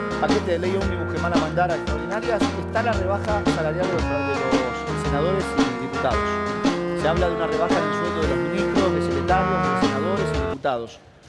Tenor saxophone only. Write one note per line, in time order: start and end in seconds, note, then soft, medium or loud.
0.00 0.60 G#3 medium
3.83 4.03 A#3 medium
4.02 4.38 C#4 loud
4.37 4.91 A#3 loud
4.90 5.43 G#3 medium
5.41 5.94 A#3 medium
5.95 6.03 A#3 medium
6.13 6.68 G#3 loud
6.66 7.02 F3 medium
7.01 7.20 G#3 medium
7.18 7.70 A3 medium
7.71 8.26 G#3 medium
8.24 8.76 F3 medium
8.78 9.32 F3 medium
9.30 9.84 F#3 medium
9.83 10.19 G#3 medium
10.18 10.54 A3 medium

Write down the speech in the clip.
paquete de ley ómnibus que van a mandar a extraordinarias está la rebaja salarial de los, de los eh, senadores y diputados. Se habla de una rebaja en el sueldo de los ministros, de secretarios, de senadores y diputados.